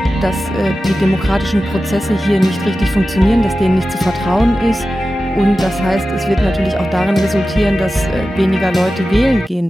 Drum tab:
RD |----x---|--x-x---|--x-x---|
TB |--x---x-|--x---x-|--x---x-|
SD |--o---o-|--o---o-|--o---o-|
BD |o--o---o|o--o----|o--oo--o|